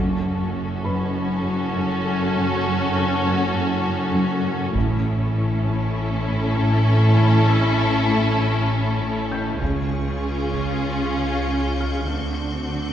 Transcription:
0.00 4.71 F#1 medium
0.00 0.11 F#2 medium
0.00 4.70 F#2 medium
0.00 4.71 C#4 medium
0.00 4.71 F#4 medium
0.00 4.71 A4 medium
0.00 1.40 C#6 soft
0.23 0.41 F#3 soft
0.54 0.72 F#2 soft
0.84 1.03 F#2 medium
0.84 2.61 B4 soft
0.84 2.61 B5 soft
1.14 1.32 F#2 soft
1.45 1.63 F#2 soft
1.75 1.93 F#2 medium
2.05 2.23 F#3 soft
2.34 2.52 F#2 medium
2.64 2.82 F#3 soft
2.95 3.13 F#2 soft
3.24 3.42 F#2 medium
3.55 3.73 F#2 soft
3.85 4.03 F#2 soft
4.15 4.33 F#2 medium
4.45 4.63 F#3 soft
4.74 9.57 A1 medium
4.74 4.93 A2 medium
4.74 9.57 A2 medium
4.74 9.56 C#4 medium
4.74 9.57 E4 medium
4.74 9.56 A4 medium
4.74 taiko medium
5.04 5.22 A3 soft
5.34 5.52 A2 soft
5.64 5.83 A2 medium
5.94 6.13 A2 soft
6.26 6.44 A2 soft
6.56 6.75 A2 medium
6.87 7.05 A3 soft
7.18 7.36 A2 medium
7.48 7.66 A3 soft
7.48 9.27 E5 soft
7.48 9.27 E6 soft
7.79 7.97 A2 soft
8.09 8.27 A2 medium
8.39 8.57 A2 soft
8.69 8.87 A2 soft
9.00 9.18 A2 medium
9.31 9.49 A3 soft
9.31 11.11 G5 soft
9.31 11.11 G6 soft
9.61 12.07 C#2 soft
9.61 9.79 C#3 soft
9.61 12.06 C#3 soft
9.61 12.06 C#4 medium
9.61 12.06 F4 soft
9.61 12.06 G#4 soft
9.61 12.92 C#6 soft
9.61 taiko medium
9.92 10.10 C#4 soft
10.23 10.41 C#3 soft
10.23 12.92 G6 soft
10.53 10.71 C#3 soft
10.53 taiko soft
10.84 11.02 C#3 soft
11.15 11.34 C#3 soft
11.46 11.65 C#3 soft
11.78 11.97 C#4 soft
11.78 12.92 F6 soft
12.09 12.92 D2 soft
12.09 12.29 D3 soft
12.09 12.92 D3 soft
12.09 12.92 C4 soft
12.09 12.92 D4 soft
12.09 12.92 F#4 soft
12.42 12.61 D4 soft
12.74 12.92 D3 soft

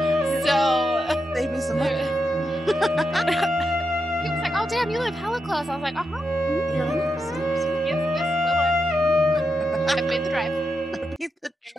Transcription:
0.00 1.07 E2 medium
0.00 1.69 D#3 medium
0.00 0.45 E3 medium
0.00 0.23 D#5 medium
0.21 0.45 C#5 medium
0.44 2.32 E3 medium
0.44 1.24 D#5 medium
1.07 3.56 E2 medium
1.24 1.34 D#5 medium
1.33 2.56 C#5 medium
1.70 4.19 D#3 medium
2.32 2.94 E3 medium
2.56 2.73 C#5 medium
2.73 3.13 D#5 medium
2.94 4.81 E3 medium
3.11 5.20 F5 medium
3.57 6.05 E2 medium
4.20 6.68 D#3 medium
4.81 5.43 E3 medium
5.43 7.30 E3 medium
6.05 8.52 E2 medium
6.22 6.91 C#5 medium
6.68 9.15 D#3 medium
6.89 7.16 D#5 medium
7.17 7.40 A#4 medium
7.30 7.90 E3 medium
7.40 7.94 C#5 medium
7.90 9.77 E3 medium
7.90 8.19 D#5 medium
8.18 8.93 F5 medium
8.52 11.01 E2 medium
8.91 9.40 D#5 medium
9.15 11.16 D#3 medium
9.38 11.16 C#5 medium
9.77 10.39 E3 medium
10.39 11.16 E3 medium
11.02 11.16 E2 medium

